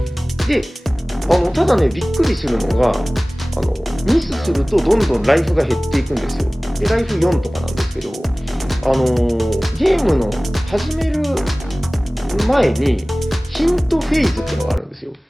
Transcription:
Already playing: D2 B3 E4 B4
0.06 closed hi-hat, shaker
0.17 E1, open hi-hat
0.29 closed hi-hat, shaker
0.40 E1, kick, clap, shaker
0.53 closed hi-hat, shaker
0.63 open hi-hat
0.76 closed hi-hat, shaker
0.86 E1, kick, shaker
0.99 closed hi-hat, shaker
1.09 open hi-hat
1.22 F#1, closed hi-hat, shaker
1.32 kick, clap, shaker
1.45 closed hi-hat, shaker
1.55 D2, open hi-hat
1.68 closed hi-hat, shaker
1.78 kick, shaker
1.91 closed hi-hat, shaker
2.01 E1 A4, open hi-hat
2.14 closed hi-hat, shaker
2.24 E1, kick, clap, shaker
2.37 closed hi-hat, shaker
2.47 E1, open hi-hat
2.60 closed hi-hat, shaker
2.70 A4, kick, shaker
2.83 closed hi-hat, shaker
2.94 E1, open hi-hat
3.06 closed hi-hat, shaker
3.17 E1, kick, clap, shaker
3.29 closed hi-hat, shaker
3.40 E1, clap, open hi-hat
3.52 closed hi-hat, shaker
3.63 kick, shaker
3.76 closed hi-hat, shaker
3.86 E1, open hi-hat
3.99 closed hi-hat, shaker
4.09 kick, clap, shaker
4.22 closed hi-hat, shaker
4.32 D2, open hi-hat
4.45 closed hi-hat, shaker
4.55 E1 E5, kick, shaker
4.68 closed hi-hat, shaker
4.78 open hi-hat
4.91 F#1, closed hi-hat, shaker
5.01 kick, clap, shaker
5.14 closed hi-hat, shaker
5.24 D2, open hi-hat
5.37 closed hi-hat, shaker
5.47 kick, shaker
5.60 closed hi-hat, shaker
5.70 E1 A4, open hi-hat
5.83 closed hi-hat, shaker
5.94 E1, kick, clap, shaker
6.06 closed hi-hat, shaker
6.17 E1, open hi-hat
6.29 closed hi-hat, shaker
6.40 kick, shaker
6.53 closed hi-hat, shaker
6.63 E1, open hi-hat
6.76 closed hi-hat, shaker
6.86 E1, kick, clap, shaker
6.99 closed hi-hat, shaker
7.09 D2, clap, open hi-hat
7.22 B4, closed hi-hat, shaker
7.32 B4, kick, shaker
7.45 closed hi-hat, shaker
7.55 E1, open hi-hat
7.68 closed hi-hat, shaker
7.78 E1, kick, clap, shaker
7.91 closed hi-hat, shaker
8.01 open hi-hat
8.14 closed hi-hat, shaker
8.24 E1, kick, shaker
8.37 closed hi-hat, shaker
8.47 open hi-hat
8.60 F#1, closed hi-hat, shaker
8.71 kick, clap, shaker
8.83 closed hi-hat, shaker
8.94 D2, open hi-hat
9.06 closed hi-hat, shaker
9.17 kick, shaker
9.29 closed hi-hat, shaker
9.40 E1 A4, open hi-hat
9.52 closed hi-hat, shaker
9.63 E1, kick, clap, shaker
9.75 closed hi-hat, shaker
9.86 E1, open hi-hat
9.99 closed hi-hat, shaker
10.09 A4, kick, shaker
10.22 closed hi-hat, shaker
10.32 E1, open hi-hat
10.45 closed hi-hat, shaker
10.55 E1, kick, clap, shaker
10.68 closed hi-hat, shaker
10.78 E1, clap, open hi-hat
10.91 closed hi-hat, shaker
11.01 kick, shaker
11.14 E2, closed hi-hat, shaker
11.24 open hi-hat
11.37 G1, closed hi-hat, shaker
11.47 kick, clap, shaker
11.60 F#1, closed hi-hat, shaker
11.71 open hi-hat
11.83 E1, closed hi-hat, shaker
11.94 E1 D4 B4, kick, shaker
12.06 closed hi-hat, shaker
12.17 open hi-hat
12.29 F#1, closed hi-hat, shaker
12.40 kick, clap, shaker
12.52 B3 E4 B4, closed hi-hat, shaker
12.63 D2, open hi-hat
12.76 closed hi-hat, shaker
12.86 kick, shaker
12.99 closed hi-hat, shaker
13.09 E1 A4, open hi-hat
13.22 closed hi-hat, shaker
13.32 E1, kick, clap, shaker
13.45 closed hi-hat, shaker
13.55 E1, open hi-hat
13.68 closed hi-hat, shaker
13.78 kick, shaker
13.91 closed hi-hat, shaker
14.01 E1, open hi-hat
14.14 closed hi-hat, shaker
14.24 E1, kick, clap, shaker
14.37 B3 E4 B4, closed hi-hat, shaker
14.47 D2, clap, open hi-hat
14.60 B4, closed hi-hat, shaker
14.71 B4, kick, shaker

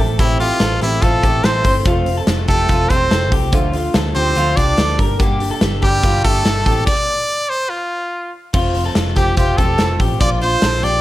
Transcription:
0.00 A1 A3 C4 E4 A4 E5
0.19 A2 E3 A3 C4 E4 G4 A4, kick, hi-hat pedal, open hi-hat
0.40 A3 C4 E4 F4 G4 A4, hi-hat pedal, open hi-hat
0.60 A1 A3 C4 E4 A4, snare, hi-hat pedal, open hi-hat
0.81 A1 A3 C4 E4 G4 A4, snare, hi-hat pedal, open hi-hat
1.02 A1 A2 E3 A3 C4 E4 F4 A4, kick, hi-hat pedal, open hi-hat
1.23 A1 A3 C4 E4 G4 A4, kick, hi-hat pedal, open hi-hat
1.44 A1 A3 C4 E4 A4 C5, snare, hi-hat pedal, open hi-hat
1.64 G1 A3 C4 E4 A4 C5, kick, hi-hat pedal, open hi-hat
1.85 F1 F2 C3 F3 A3 C4 F4 A4, kick, hi-hat pedal, open hi-hat
2.06 F3 A3 C4 A4, hi-hat pedal, open hi-hat
2.17 A4
2.27 F1 F3 A3 C4 A4, snare, hi-hat pedal, open hi-hat
2.48 F1 F3 A3 C4 G4 A4, kick, hi-hat pedal, open hi-hat
2.69 F1 F2 C3 F3 A3 C4 F4 A4, kick, hi-hat pedal, open hi-hat
2.89 E1 F3 A3 C4 G4 A4 C5, kick, hi-hat pedal, open hi-hat
3.10 F1 F3 A3 C4 A4, snare, hi-hat pedal, open hi-hat
3.31 C2 F3 A3 C4 G4 A4, kick, hi-hat pedal, open hi-hat
3.52 D2 D3 F3 A3 D4 F4 A4, kick, hi-hat pedal, open hi-hat
3.72 A3 D4 F4, hi-hat pedal, open hi-hat
3.94 D2 F3 A3 D4 F4 A4, snare, hi-hat pedal, open hi-hat
4.15 D2 A3 C4 D4 F4 G4 C5, hi-hat pedal, open hi-hat
4.35 D2 D3 F3 A3 D4 F4, hi-hat pedal, open hi-hat
4.56 C2 A3 D4 F4 G4 D5, kick, hi-hat pedal, open hi-hat
4.77 D2 F3 A3 D4 F4 A4, snare, hi-hat pedal, open hi-hat
4.98 G1 G3 A#3 D4 G4 A#4, kick, hi-hat pedal, open hi-hat
5.19 G2 D3 G3 A#3 D4 G4, kick, hi-hat pedal, open hi-hat
5.40 G3 A#3 D4 G4, hi-hat pedal, open hi-hat
5.51 A4
5.61 G1 G3 A#3 D4 G4, snare, hi-hat pedal, open hi-hat
5.82 G1 G3 A#3 D4 G4, kick, hi-hat pedal, open hi-hat
6.03 G1 G2 D3 G3 A#3 D4 F4 G4, kick, hi-hat pedal, open hi-hat
6.24 G1 G3 A3 A#3 D4 G4 A4, kick, hi-hat pedal, open hi-hat
6.45 G1 G3 A#3 D4 G4 A4, snare, hi-hat pedal, open hi-hat
6.66 A1 A3 C4 E4 G4 A4, kick, hi-hat pedal, open hi-hat
6.87 D5, kick, crash
7.49 C5
7.69 F4
8.53 F1 F2 C3 F3 A3 C4 F4, kick, crash
8.75 F3 A3 C4 F4, hi-hat pedal, open hi-hat
8.86 A4
8.95 F1 F3 A3 C4 F4, snare, hi-hat pedal, open hi-hat
9.15 F1 F3 A3 C4 F4 G4, kick, snare, hi-hat pedal, open hi-hat
9.37 F1 F2 C3 F3 A3 C4 F4 G4, kick, hi-hat pedal, open hi-hat
9.57 E1 F3 A3 C4 F4 G4 A4, kick, hi-hat pedal, open hi-hat
9.78 F1 F3 A3 C4 F4 A4, snare, hi-hat pedal, open hi-hat
10.00 A1 F3 A3 C4 F4 G4, kick, hi-hat pedal, open hi-hat
10.21 A#1 A#2 F3 A#3 D4 F4 D5, kick, hi-hat pedal, open hi-hat
10.41 A#3 D4 F4 C5, hi-hat pedal, open hi-hat
10.62 A#1 F3 A#3 D4 F4 A4, snare, hi-hat pedal, open hi-hat
10.83 A#1 A#3 D4 F4 G4 D5, hi-hat pedal, open hi-hat

